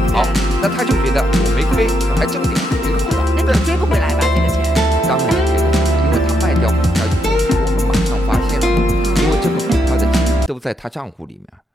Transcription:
Already playing: analog synth bass G1, ambient pad A#3 F4 G4, hollow-body jazz guitar C4 F4 A4 A#4, synth texture E6
0.08 kick, shaker
0.24 open hi-hat, shaker
0.36 snare, open hi-hat, shaker
0.51 open hi-hat
0.63 high conga, low conga, shaker
0.79 open hi-hat, shaker
0.89 analog synth bass G1, hollow-body jazz guitar C4 F4 A4, kick, open hi-hat, shaker
0.94 hollow-body jazz guitar A#4
1.06 open hi-hat
1.18 shaker
1.34 snare, open hi-hat, low conga, shaker
1.46 open hi-hat, shaker
1.61 open hi-hat
1.71 hollow-body jazz guitar C4 F4 A4, kick, muted conga, high conga, shaker
1.76 hollow-body jazz guitar A#4
1.89 open hi-hat, shaker
2.01 open hi-hat, shaker
2.17 open hi-hat, low conga
2.28 shaker
2.44 kick, open hi-hat, low conga, shaker
2.56 snare, open hi-hat, shaker
2.71 hollow-body jazz guitar C4 F4 A4 A#4, kick, open hi-hat
2.82 analog synth bass G1, hollow-body jazz guitar C4 F4 A4 A#4, shaker
2.99 open hi-hat, shaker
3.08 analog synth bass D2, ambient pad D3 F3 C4 E5, hollow-body jazz guitar E4 F4 G4, kick, open hi-hat, shaker
3.13 hollow-body jazz guitar C5
3.27 open hi-hat
3.39 shaker
3.54 kick, snare, open hi-hat, low conga, shaker
3.66 open hi-hat, shaker
3.91 hollow-body jazz guitar E4 F4 G4, kick, muted conga, shaker
3.96 hollow-body jazz guitar D5
4.09 open hi-hat, muted conga, shaker
4.21 nylon-string guitar C5, open hi-hat, shaker
4.36 high conga, low conga
4.49 kick, shaker
4.64 open hi-hat, shaker
4.76 nylon-string guitar A4, snare, open hi-hat, shaker
4.92 open hi-hat
5.04 high conga, low conga, shaker
5.19 open hi-hat, shaker
5.29 analog synth bass D2, hollow-body jazz guitar E4 F4 G4, nylon-string guitar G4, ambient pad A4, kick, open hi-hat, shaker
5.34 hollow-body jazz guitar C5
5.47 open hi-hat
5.58 shaker
5.74 snare, open hi-hat, low conga, shaker
5.86 open hi-hat, shaker
6.12 hollow-body jazz guitar E4 F4 G4, kick, muted conga, high conga, shaker
6.17 hollow-body jazz guitar D5
6.29 open hi-hat, shaker
6.39 nylon-string guitar F4, open hi-hat, shaker
6.56 low conga
6.68 shaker
6.84 analog synth bass F2, kick, open hi-hat, low conga, shaker
6.96 snare, open hi-hat, shaker
7.11 kick, open hi-hat
7.24 analog synth bass G1, ambient pad G3 A#3, nylon-string guitar A#4, shaker
7.39 open hi-hat, shaker
7.49 analog synth bass G1, hollow-body jazz guitar C4 F4 A5, kick, open hi-hat, shaker
7.54 hollow-body jazz guitar A#4
7.67 open hi-hat
7.79 shaker
7.94 kick, snare, open hi-hat, low conga, shaker
8.06 open hi-hat, shaker
8.16 nylon-string guitar A4
8.32 hollow-body jazz guitar C4 F4 A4, kick, muted conga, shaker
8.37 hollow-body jazz guitar A#4
8.49 open hi-hat, muted conga, shaker
8.61 nylon-string guitar F4, open hi-hat, shaker
8.77 high conga, low conga
8.89 kick, shaker
9.05 open hi-hat, shaker
9.17 nylon-string guitar G4, snare, open hi-hat, shaker
9.32 open hi-hat
9.44 high conga, low conga, shaker
9.60 open hi-hat, shaker
9.69 analog synth bass C2, ambient pad C3 E4, hollow-body jazz guitar A#3 D4 E4, kick, open hi-hat, shaker
9.74 nylon-string guitar E4, hollow-body jazz guitar G4
9.87 open hi-hat
9.99 high conga, shaker
10.14 snare, open hi-hat, low conga, shaker
10.26 open hi-hat, shaker
10.42 open hi-hat

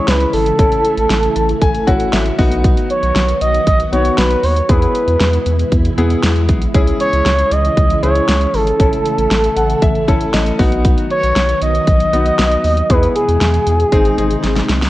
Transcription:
Already playing: string machine C#3 E3 G#3 E4, grand piano C#4 E4 G#4
0.08 analog synth bass C#2, analog synth lead B4, snare, closed hi-hat
0.21 closed hi-hat
0.33 analog synth bass G#1, analog synth lead A4, open hi-hat
0.46 closed hi-hat
0.59 analog synth bass A1, string machine A3, grand piano C#4 E4 A4, kick, closed hi-hat
0.72 closed hi-hat
0.85 closed hi-hat
0.98 analog synth bass A1, closed hi-hat
1.10 analog synth bass A1, snare, closed hi-hat
1.23 closed hi-hat
1.36 analog synth bass A1, grand piano A5, closed hi-hat
1.49 closed hi-hat
1.62 analog synth bass A1, grand piano G#5, kick, closed hi-hat
1.75 closed hi-hat
1.87 analog synth bass A1, grand piano C#4 E4 F#4 F#5, kick, closed hi-hat
2.00 closed hi-hat
2.13 analog synth bass A1, grand piano E5, snare, closed hi-hat
2.26 closed hi-hat
2.39 analog synth bass B1, string machine D#3 F#3 B3 F#4, grand piano B3 D#4 F#4 D#5, kick, open hi-hat
2.52 closed hi-hat
2.64 kick, closed hi-hat
2.77 closed hi-hat
2.90 analog synth lead C#5, closed hi-hat
3.03 analog synth bass B1, closed hi-hat
3.15 analog synth bass B1, snare, closed hi-hat
3.28 closed hi-hat
3.41 analog synth bass B1, analog synth lead D#5, closed hi-hat
3.54 closed hi-hat
3.67 analog synth bass B1, analog synth lead D#5, kick, closed hi-hat
3.80 closed hi-hat
3.92 analog synth bass B1, grand piano B3 D#4 F#4, analog synth lead C#5, closed hi-hat
4.05 closed hi-hat
4.18 analog synth bass B1, analog synth lead B4, snare, closed hi-hat
4.31 closed hi-hat
4.44 analog synth bass D#2, analog synth lead C#5, open hi-hat
4.57 closed hi-hat
4.69 analog synth bass E2, string machine B2 E3 G#3 E4, grand piano B3 E4 G#4, analog synth lead B4, kick, closed hi-hat
4.82 closed hi-hat
4.95 closed hi-hat
5.08 analog synth bass E2, closed hi-hat
5.21 analog synth bass E2, snare, closed hi-hat
5.33 closed hi-hat
5.46 analog synth bass E2, closed hi-hat
5.59 closed hi-hat
5.72 analog synth bass E2, kick, closed hi-hat
5.85 closed hi-hat
5.98 analog synth bass E2, grand piano B3 E4 G#4, closed hi-hat
6.10 closed hi-hat
6.23 analog synth bass E2, snare, closed hi-hat
6.36 closed hi-hat
6.49 analog synth bass B1, kick, closed hi-hat
6.62 closed hi-hat
6.74 analog synth bass C#2, string machine C#3 E4, grand piano C#4 E4 G#4, kick, closed hi-hat
6.87 closed hi-hat
7.00 analog synth lead C#5, closed hi-hat
7.13 analog synth bass C#2, closed hi-hat
7.26 analog synth bass C#2, snare, closed hi-hat
7.39 closed hi-hat
7.51 analog synth bass C#2, analog synth lead D#5, closed hi-hat
7.65 closed hi-hat
7.77 analog synth bass C#2, kick, closed hi-hat
7.90 closed hi-hat
8.03 analog synth bass C#2, grand piano C#4 E4 G#4, analog synth lead C#5, closed hi-hat
8.15 closed hi-hat
8.28 analog synth bass C#2, snare, closed hi-hat
8.41 closed hi-hat
8.54 analog synth bass G#1, analog synth lead A4, open hi-hat
8.67 closed hi-hat
8.80 analog synth bass A1, string machine E3 A3 E4, grand piano C#4 E4 A4, kick, closed hi-hat
8.93 closed hi-hat
9.05 closed hi-hat
9.18 analog synth bass A1, closed hi-hat
9.31 analog synth bass A1, snare, closed hi-hat
9.44 closed hi-hat
9.56 analog synth bass A1, grand piano F#5, closed hi-hat
9.70 closed hi-hat
9.82 analog synth bass A1, grand piano E5, kick, closed hi-hat
9.95 closed hi-hat
10.08 analog synth bass A1, grand piano C#4 E4 A4, kick, closed hi-hat
10.21 closed hi-hat
10.33 analog synth bass A1, grand piano D#5, snare, closed hi-hat
10.46 closed hi-hat
10.59 analog synth bass B1, string machine D#3 F#3 B3 F#4, grand piano B3 D#4 F#4, kick, open hi-hat
10.72 closed hi-hat
10.85 kick, closed hi-hat
10.98 closed hi-hat
11.10 analog synth lead C#5, closed hi-hat
11.23 analog synth bass B1, closed hi-hat
11.36 analog synth bass B1, snare, closed hi-hat
11.49 closed hi-hat
11.62 analog synth bass B1, analog synth lead D#5, closed hi-hat
11.75 closed hi-hat
11.87 analog synth bass B1, kick, closed hi-hat
12.00 closed hi-hat
12.13 analog synth bass B1, grand piano B3 D#4 F#4, closed hi-hat
12.26 closed hi-hat
12.39 analog synth bass B1, snare, closed hi-hat
12.51 closed hi-hat
12.64 analog synth bass D#2, open hi-hat
12.77 closed hi-hat
12.90 analog synth bass E2, string machine B2 E3 G#3 E4, grand piano B3 E4 G#4, analog synth lead B4, kick, closed hi-hat
13.03 closed hi-hat
13.16 analog synth lead G#4, closed hi-hat
13.28 analog synth bass E2, closed hi-hat
13.41 analog synth bass E2, snare, closed hi-hat
13.54 closed hi-hat
13.67 analog synth bass E2, closed hi-hat
13.80 closed hi-hat
13.92 analog synth bass G#1, string machine C3 D#3 G#3 D#4, grand piano C4 D#4 G#4, kick, closed hi-hat
14.05 closed hi-hat
14.18 analog synth bass G#1, grand piano C4 D#4 G#4, closed hi-hat
14.31 closed hi-hat
14.44 analog synth bass G#1, snare, closed hi-hat
14.56 snare, closed hi-hat
14.69 analog synth bass C2, snare, closed hi-hat
14.82 snare, closed hi-hat

